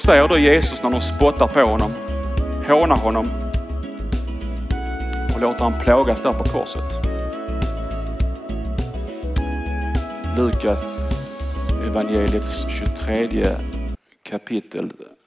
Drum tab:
HH |xxxx-xxxxxxx-xxx|xxxx-xxxxxxx-xxx|xxxx-xxxxxxx-xxx|xxxx-xxxxxxx-xox|
SD |----o-------o---|----o-------o---|----o-------o---|----o-------o---|
BD |o---o---o---o---|o---o---o---o---|o---o---o---o---|o---o---o---o---|

HH |xxxx-xxxxxxx-xxx|xxxx-xxxxxxx-xxx|
SD |----o-------o---|----o-------o---|
BD |o---o---o---o---|o---o---o---o---|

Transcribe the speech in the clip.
säger då Jesus när de spottar på honom, hånar honom och låter han plågas där på korset? Lukas evangeliets 23 kapitel